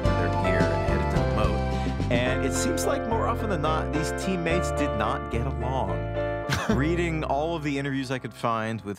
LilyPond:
<<
  \new Staff \with { instrumentName = "Violin section" } { \time 4/4 \key c \major \tempo 4 = 108 <a' a''>2 <g' g''>2 | r1 | r1 | r1 | }
  \new Staff \with { instrumentName = "Grand piano" } { \time 4/4 \key c \major <f' d''>8. <g' e''>8. <f' d''>8 <e' c''>4. r8 | <c' f' a' c''>8 <c' f' a' c''>8 <c' f' a' d''>8 <c' f' a' b'>8 <c' f' a' c''>8 <c' f' a' d''>8 <c' f' a' c''>8 <c' f' a' d''>8 | <d' f' a' d''>8 <d' f' a' d''>8 <d' f' a' d''>8 <d' f' a' d''>8 <d' f' a' e''>8 <d' f' a' d''>8 <d' f' a' d''>8 <d' f' a' d''>8 | <c' e' g' c''>1 | }
  \new Staff \with { instrumentName = "Grand piano" } { \clef bass \time 4/4 \key c \major <f a b>8 r4. <e g c'>4. r8 | c4. r2 r8 | a,4. r2 r8 | c,1 | }
  \new Staff \with { instrumentName = "Steel-string acoustic guitar" } { \time 4/4 \key c \major <g d' f' b'>8 <d' f' b'>8 <g d' f' b'>8 <d' f' b'>8 <c e g c' e' c''>8 <g c' e' c''>8 <g c' e' c''>8 <g c' e' c''>8 | r1 | r1 | r1 | }
  \new Staff \with { instrumentName = "Fingered electric bass" } { \clef bass \time 4/4 \key c \major g,,8. g,,8. d,8 c,8 c,4 g,,8 | f,,4. f,,4 c,4. | d,4. d,4 a,,4 r8 | c,1 | }
  \new DrumStaff \with { instrumentName = "Drums" } \drummode { \time 4/4 <bd cymr>16 cymr16 cymr16 cymr16 <cymr sn>16 cymr16 <bd cymr>16 cymr16 <bd cymr>16 cymr16 <bd cymr>16 cymr16 sn16 sn16 sn16 sn16 | r4 r4 r4 r4 | r4 r4 r4 r4 | r4 r4 r4 r4 | }
>>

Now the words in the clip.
into their gear and headed to the moat. And it seems like more often than not, these teammates did not get along. Reading all of the interviews I could find with